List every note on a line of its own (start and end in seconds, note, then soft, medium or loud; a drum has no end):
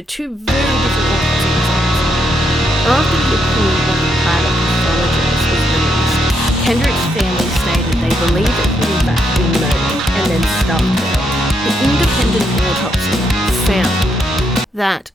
0.48 0.65 D#1 medium
0.48 1.93 D#2 medium
0.67 0.83 D#1 medium
0.67 1.57 D#3 medium
0.84 1.17 D#1 medium
0.84 1.38 F#3 medium
1.02 2.47 A#3 medium
1.21 1.37 D#1 medium
1.21 2.66 D#4 medium
1.38 1.56 D#1 medium
1.38 1.74 F#3 medium
1.57 1.73 A#1 medium
1.57 2.10 D#3 medium
1.74 1.92 A#1 medium
1.74 2.29 F#3 medium
1.93 2.09 D#1 medium
1.93 3.39 D#2 medium
2.10 2.28 D#1 medium
2.10 3.01 D#3 medium
2.29 2.46 D#1 medium
2.29 2.84 F#3 medium
2.47 2.64 D#1 medium
2.47 3.93 A#3 medium
2.66 2.82 G#1 medium
2.66 4.11 D#4 medium
2.84 3.02 D#1 medium
2.84 3.21 F#3 medium
3.02 3.19 D#1 medium
3.02 3.56 D#3 medium
3.21 3.37 D#1 medium
3.21 3.74 F#3 medium
3.40 3.56 D#1 medium
3.40 4.84 D#2 medium
3.57 3.75 D#1 medium
3.57 4.47 D#3 medium
3.75 4.08 D#1 medium
3.75 4.30 F#3 medium
3.93 5.38 A#3 medium
4.11 4.28 D#1 medium
4.11 5.02 D#4 medium
4.30 4.47 D#1 medium
4.30 4.66 F#3 medium
4.47 4.65 A#1 medium
4.47 5.01 D#3 medium
4.67 4.83 A#1 medium
4.67 5.20 F#3 medium
4.84 5.01 D#1 medium
4.84 5.75 D#2 medium
5.02 5.19 D#1 medium
5.02 5.92 D#3 medium
5.21 5.37 D#1 medium
5.21 5.74 F#3 medium
5.39 5.55 D#1 medium
5.39 6.29 A#3 medium
5.57 5.73 G#1 medium
5.57 6.30 D#4 medium
5.75 5.91 D#1 medium
5.75 6.11 F#3 medium
5.93 6.10 D#1 medium
5.93 6.29 D#3 medium
6.12 6.28 D#1 medium
6.12 6.30 F#3 medium
6.29 6.46 D#1 medium
6.29 6.47 D#2 medium
6.29 6.47 A#2 loud
6.29 6.47 D#3 loud
6.29 kick loud
6.29 crash loud
6.29 china medium
6.48 6.65 D#1 medium
6.48 6.62 D#2 medium
6.48 6.63 A#2 medium
6.48 kick medium
6.66 6.83 D#1 medium
6.66 6.80 D#2 medium
6.66 6.80 A#2 medium
6.66 snare loud
6.66 china medium
6.83 7.01 F1 medium
6.83 7.01 F2 medium
6.83 7.01 C3 loud
6.83 7.01 F3 loud
6.83 kick loud
7.01 muted distorted electric guitar stroke medium
7.01 muted picked electric bass stroke soft
7.01 china medium
7.19 7.37 B1 loud
7.19 7.37 B2 medium
7.19 7.37 F#3 medium
7.19 7.37 B3 medium
7.19 kick loud
7.37 7.54 D#1 medium
7.37 7.52 D#2 medium
7.37 7.53 A#2 medium
7.37 snare loud
7.37 china medium
7.56 7.73 C#2 medium
7.56 7.73 C#3 medium
7.56 7.74 G#3 loud
7.56 7.74 C#4 medium
7.56 kick loud
7.75 7.91 D#1 medium
7.75 7.89 D#2 medium
7.75 7.89 A#2 medium
7.75 kick loud
7.75 china medium
7.92 8.09 D#1 medium
7.92 8.06 D#2 medium
7.92 8.06 A#2 medium
7.92 kick medium
8.10 8.27 B1 medium
8.10 8.27 B2 loud
8.10 8.28 F#3 medium
8.10 8.28 B3 medium
8.10 snare loud
8.10 china medium
8.28 8.45 D#1 medium
8.28 8.42 D#2 medium
8.28 8.42 A#2 medium
8.28 kick loud
8.45 8.63 G#1 loud
8.45 8.63 G#2 loud
8.45 8.63 D#3 loud
8.45 8.63 G#3 loud
8.45 kick loud
8.45 china medium
8.64 8.80 D#1 medium
8.64 8.78 D#2 medium
8.64 8.78 A#2 medium
8.64 kick medium
8.81 8.98 D#2 medium
8.81 8.98 D#3 loud
8.81 8.99 A#3 loud
8.81 9.00 D#4 loud
8.81 snare loud
8.81 china medium
8.98 9.17 D#1 medium
8.98 9.13 D#2 medium
8.98 9.13 A#2 medium
8.98 kick medium
9.16 9.35 B1 loud
9.16 9.33 B2 loud
9.16 9.34 F#3 loud
9.16 9.35 B3 loud
9.16 kick loud
9.16 china medium
9.34 9.53 B1 medium
9.34 9.49 B2 medium
9.34 9.50 F#3 medium
9.34 kick medium
9.53 9.71 B1 medium
9.53 9.68 B2 medium
9.53 9.68 F#3 medium
9.53 snare loud
9.53 china medium
9.70 9.88 C#2 loud
9.70 9.88 C#3 loud
9.70 9.89 G#3 loud
9.70 9.89 C#4 loud
9.70 kick loud
9.89 muted picked electric bass stroke soft
9.89 muted distorted electric guitar stroke medium
9.89 china medium
10.07 10.23 F#2 medium
10.07 10.25 F#3 medium
10.07 10.25 C#4 medium
10.07 10.25 F#4 loud
10.07 kick loud
10.24 10.41 B1 medium
10.24 10.40 B2 medium
10.24 10.40 F#3 medium
10.24 snare loud
10.24 china medium
10.43 10.60 G#2 medium
10.43 10.61 G#3 medium
10.43 10.61 D#4 medium
10.43 10.61 G#4 medium
10.43 kick loud
10.61 10.78 B1 medium
10.61 10.76 B2 medium
10.61 10.76 F#3 medium
10.61 kick medium
10.61 china medium
10.79 10.96 B1 medium
10.79 10.94 B2 medium
10.79 10.94 F#3 medium
10.79 kick medium
10.97 11.14 F#2 loud
10.97 11.14 F#3 medium
10.97 11.15 C#4 loud
10.97 11.15 F#4 loud
10.97 snare loud
10.97 china medium
11.14 11.48 C#2 medium
11.14 11.51 C#3 medium
11.14 11.50 G#3 medium
11.14 11.51 C#4 loud
11.14 kick loud
11.32 china medium
11.50 11.84 G#2 medium
11.50 11.86 G#3 medium
11.50 11.87 D#4 medium
11.50 11.87 G#4 medium
11.50 kick loud
11.69 snare medium
11.85 12.03 C#2 medium
11.85 12.04 C#3 medium
11.85 12.05 G#3 medium
11.85 12.05 C#4 medium
11.85 floor tom medium
12.03 12.21 B1 loud
12.03 12.22 B2 medium
12.03 12.22 F#3 medium
12.03 12.23 B3 medium
12.03 kick loud
12.03 crash loud
12.03 china medium
12.22 12.38 B1 medium
12.22 12.37 B2 medium
12.22 12.38 F#3 medium
12.22 kick medium
12.39 12.57 B1 medium
12.39 12.55 B2 medium
12.39 12.56 F#3 medium
12.39 snare loud
12.39 china medium
12.58 12.75 C#2 loud
12.58 12.76 C#3 medium
12.58 12.76 G#3 medium
12.58 12.76 C#4 loud
12.58 kick loud
12.76 muted picked electric bass stroke soft
12.76 muted distorted electric guitar stroke medium
12.76 china medium
12.93 13.11 F#2 medium
12.93 13.12 F#3 medium
12.93 13.12 C#4 medium
12.93 13.12 F#4 medium
12.93 kick loud
13.12 13.29 B1 medium
13.12 13.27 B2 medium
13.12 13.27 F#3 medium
13.12 snare loud
13.12 china medium
13.30 13.47 G#2 medium
13.30 13.48 G#3 medium
13.30 13.48 D#4 medium
13.30 13.49 G#4 loud
13.30 kick loud
13.48 13.65 B1 medium
13.48 13.63 B2 medium
13.48 13.64 F#3 medium
13.48 kick medium
13.48 china medium
13.66 13.83 B1 medium
13.66 13.81 B2 medium
13.66 13.81 F#3 medium
13.66 kick medium
13.84 14.01 F#2 medium
13.84 14.02 F#3 medium
13.84 14.02 C#4 medium
13.84 14.02 F#4 medium
13.84 snare loud
13.84 china medium
14.02 14.19 B1 medium
14.02 14.17 B2 medium
14.02 14.17 F#3 medium
14.02 kick medium
14.20 14.37 D#2 medium
14.20 14.38 D#3 loud
14.20 14.38 A#3 loud
14.20 14.38 D#4 loud
14.20 kick loud
14.20 china medium
14.38 14.55 B1 medium
14.38 14.53 B2 medium
14.38 14.53 F#3 medium
14.38 kick loud
14.56 14.64 B2 medium
14.56 14.64 B3 loud
14.56 14.64 F#4 loud
14.56 14.64 B4 loud
14.56 snare loud
14.56 china medium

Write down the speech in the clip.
two very different autopsy results. After the opinion of the private pathologist was released, Kendrick's family stated they believed that he'd in fact been murdered and then stuffed there. The independent autopsy found that